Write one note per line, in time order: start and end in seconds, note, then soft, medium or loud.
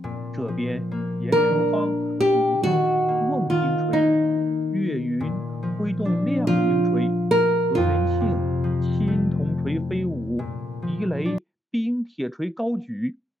0.00 2.68 A#2 medium
0.00 1.68 C4 medium
0.48 2.68 F3 soft
0.91 3.08 A#3 medium
1.32 2.70 D4 soft
1.32 2.20 A#4 medium
2.20 2.63 G4 medium
2.63 3.49 D#3 medium
2.63 3.49 F#4 medium
3.08 3.93 A#3 soft
3.50 5.25 D#3 soft
3.50 3.94 F4 medium
3.93 7.14 A#3 medium
3.93 4.84 D#4 medium
5.20 7.81 A#2 medium
5.63 6.47 F3 soft
6.05 8.85 D4 medium
6.47 7.81 F3 medium
6.47 7.29 F4 medium
7.31 7.76 A#4 medium
7.75 10.42 F2 medium
7.75 9.89 F4 medium
8.20 10.42 C3 soft
8.64 10.42 F3 soft
9.08 10.45 A3 soft
10.39 11.38 A#2 medium
10.82 11.38 F3 soft
11.25 11.38 D4 soft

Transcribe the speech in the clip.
这边。严成方舞动瓮金锤，岳云挥动亮银锤，何元庆青铜锤飞舞，狄雷冰铁锤高举，